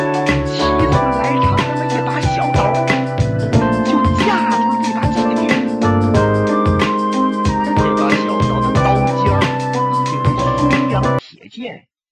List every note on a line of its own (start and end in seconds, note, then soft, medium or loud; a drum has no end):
0.00 0.59 D3 medium
0.00 0.90 D3 medium
0.00 0.60 D4 medium
0.00 0.60 E4 medium
0.00 3.50 E4 medium
0.00 0.61 F#4 medium
0.00 0.90 F#4 medium
0.00 0.62 C#5 loud
0.00 0.90 C#5 medium
0.00 0.57 A5 loud
0.14 0.24 F#4 medium
0.14 closed hi-hat soft
0.14 shaker medium
0.26 0.44 C#2 medium
0.26 0.42 D4 medium
0.26 finger snap medium
0.26 cross-stick medium
0.26 closed hi-hat medium
0.26 shaker medium
0.46 shaker soft
0.59 0.76 D2 medium
0.59 0.90 D3 medium
0.59 0.91 D4 medium
0.59 0.91 E4 medium
0.59 0.92 F#4 medium
0.59 0.92 C#5 medium
0.59 muted clean electric guitar stroke soft
0.59 closed hi-hat medium
0.59 shaker soft
0.79 0.90 C#2 medium
0.79 0.89 A3 medium
0.79 kick medium
0.79 shaker soft
0.89 3.50 C3 medium
0.89 2.17 C3 medium
0.89 2.17 C4 medium
0.89 6.10 D4 medium
0.89 2.17 E4 medium
0.89 3.50 B4 medium
0.89 0.96 F#5 medium
0.89 kick loud
0.89 closed hi-hat medium
0.89 shaker medium
0.93 1.18 C2 medium
0.93 2.18 B4 medium
0.93 2.18 D5 medium
0.93 1.29 G5 medium
1.12 shaker soft
1.24 1.39 C4 medium
1.24 1.61 B5 medium
1.24 closed hi-hat soft
1.24 shaker soft
1.43 1.54 G1 medium
1.43 kick medium
1.43 shaker soft
1.57 2.27 A5 medium
1.57 finger snap medium
1.57 cross-stick loud
1.57 closed hi-hat medium
1.57 shaker medium
1.76 shaker soft
1.89 2.05 B3 medium
1.89 closed hi-hat medium
1.89 shaker soft
2.10 shaker soft
2.21 kick medium
2.21 closed hi-hat medium
2.21 shaker medium
2.25 3.22 G5 medium
2.41 2.52 D4 medium
2.41 shaker soft
2.54 3.48 C3 medium
2.54 3.49 C4 medium
2.54 3.49 E4 medium
2.54 3.50 B4 medium
2.54 2.64 D5 medium
2.54 muted clean electric guitar stroke soft
2.54 kick medium
2.54 closed hi-hat medium
2.54 shaker soft
2.64 3.53 E5 medium
2.74 2.85 E4 medium
2.74 closed hi-hat soft
2.74 shaker soft
2.87 3.03 C4 medium
2.87 finger snap medium
2.87 cross-stick loud
2.87 closed hi-hat medium
2.87 shaker medium
3.06 shaker soft
3.18 3.45 A1 medium
3.18 muted clean electric guitar stroke soft
3.18 kick medium
3.18 closed hi-hat medium
3.18 shaker soft
3.39 3.51 A3 medium
3.39 shaker soft
3.52 3.79 A#1 loud
3.52 4.77 A#2 medium
3.52 6.11 A#2 medium
3.52 4.79 A3 medium
3.52 4.78 A#3 medium
3.52 6.11 C4 medium
3.52 4.78 D4 medium
3.52 3.62 A#4 medium
3.52 3.89 A5 medium
3.52 kick loud
3.52 closed hi-hat medium
3.52 shaker medium
3.62 4.82 C5 medium
3.72 shaker soft
3.85 4.01 C4 medium
3.85 4.19 C6 medium
3.85 closed hi-hat medium
3.85 shaker soft
4.04 4.16 F1 medium
4.04 kick medium
4.04 shaker soft
4.19 4.88 A#5 loud
4.19 finger snap medium
4.19 cross-stick loud
4.19 closed hi-hat medium
4.19 shaker medium
4.37 shaker soft
4.50 4.66 A#3 medium
4.50 closed hi-hat medium
4.50 shaker soft
4.71 shaker soft
4.83 5.83 A5 medium
4.83 closed hi-hat medium
4.83 shaker medium
5.03 5.13 D4 medium
5.03 kick medium
5.03 shaker soft
5.15 5.78 A#2 medium
5.15 5.79 A#3 medium
5.15 5.79 D4 medium
5.15 5.80 A4 medium
5.15 5.25 C5 medium
5.15 muted clean electric guitar stroke soft
5.15 closed hi-hat medium
5.15 shaker soft
5.25 5.83 D5 medium
5.36 5.46 E4 medium
5.36 closed hi-hat soft
5.36 shaker medium
5.49 5.64 C4 medium
5.49 finger snap medium
5.49 cross-stick loud
5.49 closed hi-hat medium
5.49 shaker medium
5.68 shaker soft
5.81 6.08 G1 medium
5.81 6.12 A#2 medium
5.81 6.13 A#3 medium
5.81 6.13 D4 medium
5.81 6.14 A4 medium
5.81 6.14 D5 medium
5.81 muted clean electric guitar stroke soft
5.81 closed hi-hat medium
5.81 shaker soft
6.01 6.12 A3 medium
6.01 shaker soft
6.13 6.40 G#1 loud
6.13 7.39 G#3 medium
6.13 8.73 G#3 medium
6.13 8.73 C4 medium
6.13 7.39 D#4 medium
6.13 7.39 G4 medium
6.13 8.73 G4 medium
6.13 7.40 A#4 medium
6.13 7.40 C5 medium
6.13 6.24 A#5 medium
6.13 kick loud
6.13 closed hi-hat medium
6.13 shaker medium
6.34 shaker soft
6.47 6.62 D4 medium
6.47 6.84 D6 loud
6.47 closed hi-hat medium
6.47 shaker soft
6.66 6.77 F1 medium
6.66 kick medium
6.66 shaker soft
6.79 7.50 C6 loud
6.79 finger snap medium
6.79 cross-stick loud
6.79 closed hi-hat medium
6.79 shaker medium
6.98 shaker soft
7.12 7.27 C4 medium
7.12 closed hi-hat medium
7.12 shaker soft
7.33 shaker soft
7.45 kick medium
7.45 closed hi-hat medium
7.45 shaker medium
7.49 7.83 A#5 medium
7.64 7.75 D4 medium
7.64 shaker soft
7.76 8.70 G#3 medium
7.76 8.71 D#4 medium
7.76 8.71 G4 medium
7.76 8.72 A#4 medium
7.76 8.72 C5 medium
7.76 muted clean electric guitar stroke soft
7.76 kick medium
7.76 closed hi-hat medium
7.76 shaker soft
7.82 8.12 D6 loud
7.97 8.07 D#4 medium
7.97 closed hi-hat soft
7.97 shaker medium
8.10 8.25 D4 medium
8.10 finger snap medium
8.10 cross-stick loud
8.10 closed hi-hat medium
8.10 shaker medium
8.14 8.80 C6 loud
8.29 shaker soft
8.40 8.67 B1 medium
8.40 kick medium
8.40 closed hi-hat medium
8.40 shaker soft
8.45 muted clean electric guitar stroke soft
8.62 8.73 C4 medium
8.62 shaker soft
8.74 9.01 C2 loud
8.74 9.99 C3 medium
8.74 11.19 C3 medium
8.74 11.19 G3 medium
8.74 10.00 C4 medium
8.74 11.19 D4 medium
8.74 11.19 E4 medium
8.74 10.00 E4 medium
8.74 10.00 B4 medium
8.74 10.01 D5 medium
8.74 kick loud
8.74 closed hi-hat medium
8.74 shaker medium
8.79 9.12 G5 medium
8.95 shaker soft
9.07 9.23 C4 medium
9.07 9.33 B5 medium
9.07 closed hi-hat medium
9.07 shaker soft
9.26 9.37 G1 medium
9.26 kick medium
9.26 shaker soft
9.31 9.77 A5 medium
9.41 finger snap medium
9.41 cross-stick loud
9.41 closed hi-hat medium
9.41 shaker medium
9.60 closed hi-hat soft
9.60 shaker soft
9.73 9.88 B3 medium
9.73 10.09 B5 medium
9.73 closed hi-hat medium
9.73 shaker soft
9.93 shaker soft
10.06 11.04 C6 medium
10.06 closed hi-hat medium
10.06 shaker medium
10.25 10.36 B1 medium
10.25 10.35 D4 medium
10.25 kick medium
10.25 shaker soft
10.37 10.59 B1 medium
10.37 11.00 C3 medium
10.37 11.01 B3 medium
10.37 11.00 C4 medium
10.37 11.01 E4 medium
10.37 10.47 C#5 medium
10.37 muted clean electric guitar stroke soft
10.37 closed hi-hat medium
10.47 11.04 D5 medium
10.58 10.69 C2 medium
10.58 10.67 D4 medium
10.58 closed hi-hat soft
10.58 shaker medium
10.70 10.84 C4 medium
10.70 finger snap medium
10.70 cross-stick loud
10.70 closed hi-hat medium
10.70 shaker medium
10.89 11.02 C2 medium
10.89 shaker soft
11.02 11.19 C3 medium
11.02 11.19 C4 medium
11.02 11.19 E4 medium
11.02 11.19 B4 medium
11.02 11.19 D5 medium
11.02 muted clean electric guitar stroke soft
11.02 closed hi-hat medium
11.02 shaker soft